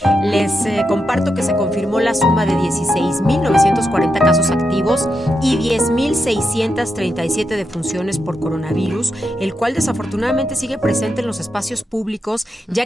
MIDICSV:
0, 0, Header, 1, 2, 480
1, 0, Start_track
1, 0, Key_signature, 5, "minor"
1, 0, Tempo, 1092896
1, 24, Time_signature, 2, 2, 24, 8
1, 984, Tempo, 1008403
1, 2424, Tempo, 1109057
1, 2904, Tempo, 1158301
1, 3864, Tempo, 1090909
1, 4344, Tempo, 1041667
1, 5288, End_track
2, 0, Start_track
2, 0, Title_t, "Grand piano"
2, 0, Program_c, 0, 0
2, 0, Control_c, 0, 64, 127
2, 20, Note_on_c, 0, 79, 72
2, 22, Note_on_c, 0, 43, 45
2, 32, Control_c, 0, 64, 0
2, 109, Control_c, 0, 64, 127
2, 140, Note_off_c, 0, 43, 0
2, 145, Note_on_c, 0, 63, 35
2, 146, Note_on_c, 0, 67, 39
2, 252, Note_off_c, 0, 63, 0
2, 253, Note_off_c, 0, 67, 0
2, 266, Note_on_c, 0, 58, 36
2, 340, Note_off_c, 0, 79, 0
2, 340, Note_on_c, 0, 76, 62
2, 389, Note_on_c, 0, 63, 32
2, 393, Note_on_c, 0, 67, 35
2, 453, Note_off_c, 0, 58, 0
2, 491, Note_off_c, 0, 63, 0
2, 493, Note_off_c, 0, 67, 0
2, 501, Note_on_c, 0, 42, 50
2, 505, Control_c, 0, 64, 0
2, 590, Control_c, 0, 64, 127
2, 612, Note_on_c, 0, 60, 35
2, 613, Note_on_c, 0, 68, 36
2, 615, Note_off_c, 0, 42, 0
2, 651, Note_on_c, 0, 75, 54
2, 656, Note_off_c, 0, 76, 0
2, 725, Note_off_c, 0, 60, 0
2, 726, Note_off_c, 0, 68, 0
2, 738, Note_on_c, 0, 56, 38
2, 853, Note_on_c, 0, 60, 37
2, 857, Note_on_c, 0, 68, 40
2, 935, Note_off_c, 0, 56, 0
2, 966, Note_off_c, 0, 60, 0
2, 968, Note_off_c, 0, 68, 0
2, 972, Note_on_c, 0, 82, 82
2, 976, Note_on_c, 0, 40, 53
2, 980, Note_off_c, 0, 75, 0
2, 993, Control_c, 0, 64, 0
2, 1077, Control_c, 0, 64, 127
2, 1099, Note_on_c, 0, 61, 40
2, 1099, Note_on_c, 0, 68, 45
2, 1102, Note_off_c, 0, 40, 0
2, 1213, Note_off_c, 0, 61, 0
2, 1213, Note_off_c, 0, 68, 0
2, 1221, Note_on_c, 0, 56, 45
2, 1293, Note_on_c, 0, 80, 64
2, 1305, Note_off_c, 0, 82, 0
2, 1343, Note_on_c, 0, 61, 38
2, 1346, Note_on_c, 0, 68, 43
2, 1416, Note_off_c, 0, 56, 0
2, 1452, Note_off_c, 0, 61, 0
2, 1454, Note_off_c, 0, 68, 0
2, 1464, Note_on_c, 0, 39, 57
2, 1476, Control_c, 0, 64, 0
2, 1561, Control_c, 0, 64, 127
2, 1579, Note_off_c, 0, 39, 0
2, 1579, Note_on_c, 0, 63, 39
2, 1579, Note_on_c, 0, 67, 44
2, 1604, Note_on_c, 0, 79, 81
2, 1614, Note_off_c, 0, 80, 0
2, 1686, Note_off_c, 0, 63, 0
2, 1686, Note_off_c, 0, 67, 0
2, 1690, Note_on_c, 0, 58, 51
2, 1807, Note_on_c, 0, 63, 42
2, 1811, Note_on_c, 0, 67, 49
2, 1883, Note_off_c, 0, 58, 0
2, 1918, Note_off_c, 0, 63, 0
2, 1919, Note_on_c, 0, 75, 89
2, 1920, Note_off_c, 0, 67, 0
2, 1925, Note_on_c, 0, 40, 55
2, 1926, Note_off_c, 0, 79, 0
2, 1944, Control_c, 0, 64, 0
2, 2022, Control_c, 0, 64, 127
2, 2046, Note_off_c, 0, 40, 0
2, 2051, Note_on_c, 0, 59, 43
2, 2054, Note_on_c, 0, 68, 47
2, 2162, Note_off_c, 0, 59, 0
2, 2163, Note_off_c, 0, 68, 0
2, 2178, Note_on_c, 0, 56, 42
2, 2245, Note_on_c, 0, 73, 63
2, 2249, Note_off_c, 0, 75, 0
2, 2298, Note_on_c, 0, 59, 38
2, 2301, Note_on_c, 0, 68, 42
2, 2374, Note_off_c, 0, 56, 0
2, 2410, Note_off_c, 0, 59, 0
2, 2412, Note_off_c, 0, 68, 0
2, 2423, Note_on_c, 0, 39, 53
2, 2429, Control_c, 0, 64, 0
2, 2507, Control_c, 0, 64, 127
2, 2533, Note_on_c, 0, 67, 38
2, 2535, Note_off_c, 0, 39, 0
2, 2535, Note_on_c, 0, 63, 34
2, 2642, Note_off_c, 0, 63, 0
2, 2642, Note_off_c, 0, 67, 0
2, 2649, Note_on_c, 0, 70, 63
2, 2650, Note_off_c, 0, 73, 0
2, 2654, Note_on_c, 0, 58, 40
2, 2783, Note_on_c, 0, 63, 31
2, 2783, Note_on_c, 0, 67, 35
2, 2852, Note_off_c, 0, 58, 0
2, 2893, Note_off_c, 0, 63, 0
2, 2894, Note_off_c, 0, 67, 0
2, 2898, Note_on_c, 0, 68, 48
2, 2900, Note_off_c, 0, 70, 0
2, 2906, Note_on_c, 0, 44, 38
2, 2911, Control_c, 0, 64, 0
2, 2989, Control_c, 0, 64, 127
2, 3023, Note_off_c, 0, 44, 0
2, 3029, Note_off_c, 0, 68, 0
2, 3034, Note_on_c, 0, 63, 27
2, 3035, Note_on_c, 0, 68, 31
2, 3139, Note_off_c, 0, 63, 0
2, 3140, Note_off_c, 0, 68, 0
2, 3156, Note_on_c, 0, 59, 28
2, 3280, Note_on_c, 0, 68, 30
2, 3282, Note_on_c, 0, 63, 27
2, 3344, Note_off_c, 0, 59, 0
2, 3496, Note_off_c, 0, 68, 0
2, 3497, Note_off_c, 0, 63, 0
2, 3511, Note_on_c, 0, 63, 26
2, 3516, Note_on_c, 0, 68, 29
2, 3617, Note_off_c, 0, 63, 0
2, 3620, Note_off_c, 0, 68, 0
2, 3632, Note_on_c, 0, 51, 30
2, 3750, Note_on_c, 0, 63, 26
2, 3754, Note_on_c, 0, 68, 28
2, 3819, Note_off_c, 0, 51, 0
2, 3853, Note_off_c, 0, 63, 0
2, 3855, Note_off_c, 0, 68, 0
2, 3868, Note_on_c, 0, 44, 35
2, 3868, Note_on_c, 0, 63, 25
2, 3868, Note_on_c, 0, 68, 27
2, 3870, Note_on_c, 0, 59, 28
2, 3871, Control_c, 0, 64, 0
2, 3941, Control_c, 0, 64, 127
2, 4099, Note_on_c, 0, 70, 45
2, 4330, Note_off_c, 0, 63, 0
2, 4330, Note_off_c, 0, 68, 0
2, 4331, Note_off_c, 0, 44, 0
2, 4332, Note_off_c, 0, 59, 0
2, 4340, Note_on_c, 0, 43, 32
2, 4340, Note_on_c, 0, 58, 25
2, 4340, Note_on_c, 0, 63, 28
2, 4351, Control_c, 0, 64, 0
2, 4444, Control_c, 0, 64, 127
2, 4577, Note_on_c, 0, 75, 53
2, 4584, Note_off_c, 0, 70, 0
2, 4811, Note_off_c, 0, 43, 0
2, 4811, Note_off_c, 0, 58, 0
2, 4811, Note_off_c, 0, 63, 0
2, 4822, Note_off_c, 0, 75, 0
2, 4825, Note_on_c, 0, 73, 57
2, 4829, Note_on_c, 0, 56, 28
2, 4829, Note_on_c, 0, 59, 28
2, 4829, Note_on_c, 0, 63, 31
2, 4832, Note_on_c, 0, 44, 32
2, 4833, Control_c, 0, 64, 0
2, 4916, Control_c, 0, 64, 127
2, 5288, Note_off_c, 0, 44, 0
2, 5288, Note_off_c, 0, 56, 0
2, 5288, Note_off_c, 0, 59, 0
2, 5288, Note_off_c, 0, 63, 0
2, 5288, Note_off_c, 0, 73, 0
2, 5288, End_track
0, 0, End_of_file